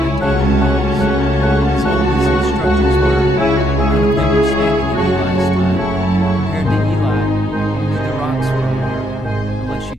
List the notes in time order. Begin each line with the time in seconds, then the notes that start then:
Already playing: C#2 G#3 C#4 E4
0.02 C#3 C#5 G#5
0.09 A3
0.13 C#4
0.18 C#3 A3 F#4 F#5 A5
0.22 C#2 C#4 F#4 A4 F#5 C#6
0.40 C#5 A5
0.60 C#3 A4 F#5 A5 C#6
0.79 C#5 A5
0.99 C#2 C#3 A4 F#5 A5 C#6
1.20 C#5 A5
1.42 C#3 A4 F#5 A5 C#6
1.63 C#5 A5
1.84 C#2 C#3 F#4 A4 F#5 A5 C#6
2.05 C#5 A5
2.25 C#3 A4 F#5 A5 C#6
2.45 C#5 A5
2.63 C#2 C#3 F#4 A4 F#5 A5 C#6
2.67 F#5
2.83 C#5 A5
3.01 C#3 A4 F#5 A5 C#6
3.21 C#3 C#5 A5
3.26 C#4
3.31 E4
3.36 C#2 G#3 E4 G#4
3.40 C#3 E5 G#5 C#6
3.58 F#4 C#5 G#5
3.77 C#3 G#4 E5 G#5 C#6
3.97 C#5 G#5
4.16 C#2 C#3 G#4 E5 G#5 C#6
4.38 C#5 G#5
4.57 C#3 G#4 E5 G#5 C#6
4.78 F#2 C#5 G#5
4.83 C#4
4.88 F#4
4.96 F#1 F#2 C#3 A3 C#4 F#4 A4 C#5 F#5 A5 C#6
5.17 C#5 A5
5.37 C#3 A4 C#5 F#5 A5 C#6
5.57 C#5 A5
5.77 F#1 F#2 C#3 E4 A4 C#5 F#5 A5 C#6
5.99 C#5 A5
6.21 C#3 A4 C#5 F#5 A5 C#6
6.42 C#5 A5
6.48 G#2
6.52 C4
6.57 D#4
6.61 G#1 G#2 G#3 C4 D#4 G#4 C6
6.65 D#3 G#4 C5 D#5 G#5
6.85 C5 G#5
7.07 D#3 G#4 C5 D#5 G#5 C6
7.29 G#5
7.33 C5
7.51 G#1 G#2 D#3 G#4 C5 D#5 C6
7.55 G#5
7.73 C5 G#5
7.95 C3 D#3 G#4 C5 D#5 G#5 C6
8.17 C5 G#5
8.38 G#1 D#3 G#4 C5 D#5 G#5 C6
8.60 C5 G#5
8.82 D#3 G#4 C5 D#5 G#5 C6
9.03 C5 G#5
9.24 G#1 G#2 D#3 G#4 C5 D#5 G#5 C6
9.47 C5 G#5
9.66 D#3 G#4 C5 D#5 G#5 C6
9.89 C5 G#5